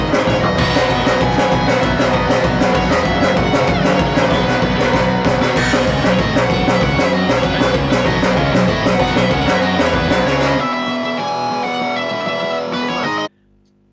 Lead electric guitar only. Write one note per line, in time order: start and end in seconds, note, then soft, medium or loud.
0.27 0.43 C#5 medium
0.41 0.56 D#5 medium
0.58 0.74 D#5 medium
0.75 1.03 D#5 medium
1.07 1.22 D#5 loud
1.22 1.69 G#5 loud
1.68 1.81 F#5 medium
1.81 1.98 E5 loud
1.98 2.28 D#5 medium
2.29 2.58 D#5 loud
2.74 2.90 C#5 medium
2.90 3.06 D#5 medium
3.03 3.19 E5 loud
3.20 3.37 E5 medium
3.37 3.69 F#5 medium
3.69 4.14 C#5 medium
4.15 5.20 B4 medium
5.42 5.49 B4 medium
5.49 5.57 C#5 loud
5.57 6.09 D#5 loud
6.13 6.19 C#5 medium
6.21 6.44 D#5 medium
6.44 6.75 F#5 loud
6.75 6.83 E5 loud
6.83 7.04 F#5 loud
7.05 7.12 E5 loud
7.14 7.35 D#5 loud
7.37 7.44 C#5 loud
7.45 7.73 B4 medium
7.91 7.98 B4 medium
7.98 8.06 C#5 loud
8.05 8.68 D#5 loud
8.69 8.93 D#5 medium
8.94 9.24 F#5 loud
9.24 9.30 E5 medium
9.31 9.53 F#5 loud
9.54 9.62 E5 medium
9.62 9.84 D#5 medium
9.85 9.92 C#5 medium
9.95 10.23 B4 medium
10.27 10.41 C#5 medium
10.42 10.48 B4 medium
10.42 10.60 D#5 medium
10.60 10.72 E5 loud
10.73 11.02 E5 loud
11.03 11.19 E5 loud
11.18 11.63 G#5 loud
11.64 11.96 F#5 loud
11.96 12.25 E5 loud
12.27 12.56 E5 loud
12.73 12.88 B4 loud
12.89 13.03 C#5 medium
13.03 13.17 D#5 loud
13.18 13.28 D#5 loud